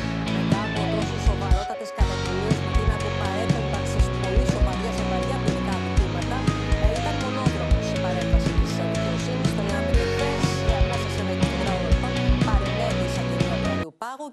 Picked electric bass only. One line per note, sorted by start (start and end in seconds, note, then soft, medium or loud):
0.02 0.26 A1 loud
0.27 0.50 A1 medium
0.51 0.75 A1 loud
0.75 1.00 A1 medium
1.01 1.25 F#1 medium
1.26 1.50 F#1 medium
2.00 2.24 F#1 loud
2.25 2.49 F#1 medium
2.50 2.74 F#1 loud
2.75 2.99 F#1 medium
2.99 3.23 F#1 medium
3.24 3.47 F#2 medium
3.48 3.72 C#2 loud
3.73 4.00 F#1 medium
4.00 4.22 B1 loud
4.22 4.47 B1 medium
4.48 4.72 B1 loud
4.73 4.97 B1 medium
4.98 5.21 B1 medium
5.24 5.47 B1 medium
5.47 5.71 B1 loud
5.72 5.96 F#2 medium
5.97 6.21 G#1 loud
6.22 6.45 G#1 loud
6.47 6.71 G#1 loud
6.72 6.95 G#1 medium
6.97 7.20 G#1 medium
7.22 7.45 G#2 medium
7.46 7.69 D#2 loud
7.71 7.95 A1 medium
7.96 8.19 A1 loud
8.20 8.44 A1 medium
8.45 8.69 A1 loud
8.70 8.93 A1 medium
8.95 9.18 A1 medium
9.21 9.44 A1 medium
9.46 9.69 A1 loud
9.70 9.93 E2 loud
9.94 10.17 F#1 loud
10.19 10.43 F#1 loud
10.44 10.67 F#1 loud
10.68 10.92 F#1 medium
10.93 11.17 F#1 medium
11.17 11.41 F#2 medium
11.42 11.66 C#2 loud
11.66 11.90 A#1 loud
11.92 12.16 B1 loud
12.17 12.40 B1 loud
12.43 12.66 B1 loud
12.66 12.90 B1 medium
12.91 13.14 B1 loud
13.16 13.39 B1 loud
13.40 13.64 B1 loud
13.65 13.83 F#2 loud